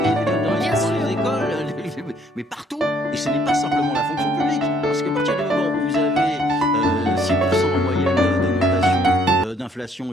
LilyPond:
<<
  \new Staff \with { instrumentName = "Grand piano" } { \time 6/8 \key d \major \tempo 4. = 89 << { fis''16 d''16 <e' cis''>8 d''16 fis''16 <g' e''>4 <g' e''>8 | <fis' d''>2~ <fis' d''>8 r8 | d''4 e''8 fis''8 fis''16 g''16 a''8 | g''8 fis''8 e''8 a'8. b'16 cis''16 e''16 |
d''4 e''8 fis''8 fis''16 a''16 b''8 | a''8 fis''16 d''16 e''16 cis''16 a'4~ a'16 cis''16 | \key d \mixolydian d''4 e''8 fis''16 g''16 fis''8 a''8 | } \\ { r2. | r2. | <a d'>2. | <a cis'>2. |
<a d'>2. | <a d'>2. | <c' d'>2. | } >> }
  \new Staff \with { instrumentName = "Grand piano" } { \clef bass \time 6/8 \key d \major a,8 <fis a d'>8 <fis a d'>8 a,8 <g a cis'>8 <g a cis'>8 | <d a d'>4. r4. | d8 d'8 d8 d'8 d8 d'8 | d8 d'8 d8 d'8 d8 d'8 |
d8 d'8 d8 d'8 d8 d'8 | fis,8 fis8 fis,8 fis8 fis,8 fis8 | \key d \mixolydian fis,8 fis8 fis,8 fis8 fis,8 fis8 | }
>>